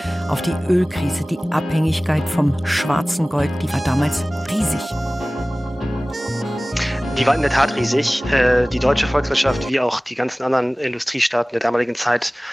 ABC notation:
X:1
M:4/4
L:1/16
Q:"Swing 16ths" 1/4=99
K:Fm
V:1 name="Harmonica"
f6 z8 z2 | z8 a2 f e f e f2- | f6 z2 B2 A B e2 f2- | f6 z8 B c |]
V:2 name="Clean electric guitar"
z2 [F,CEA]2 z2 [F,CEA]2 z2 [F,CEA]2 z2 [F,CEA]2 | z2 [F,CEA]2 z2 [F,CEA]2 z2 [F,CEA]2 z2 [F,CEA]2 | z2 [B,,A,DF]2 z2 [B,,A,DF]2 z2 [B,,A,DF]2 z2 [B,,A,DF]2 | z2 [B,,A,DF]2 z2 [B,,A,DF]2 z2 [B,,A,DF]2 z2 [B,,A,DF]2 |]
V:3 name="Tonewheel organ"
[G,A,CE]16- | [G,A,CE]16 | [A,CDF]16- | [A,CDF]16 |]
V:4 name="Fingered electric bass" clef=bass
F,,2 z F,,3 F,,2 z F,2 z F,,3 F, | F,,2 z F,2 z F,,3 F,,2 F,,2 z E,, z | B,,,2 z B,,,3 B,,,2 z B,,2 z B,,,3 B,, | B,,,2 z B,,2 z B,,,3 B,,,2 B,,,2 z A,,, z |]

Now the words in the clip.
auf die Ölkrise, die Abhängigkeit vom schwarzen Gold, die war damals riesig. Die war in der Tat riesig. Äh, die deutsche Volkswirtschaft wie auch die ganzen anderen Industriestaaten der damaligen Zeit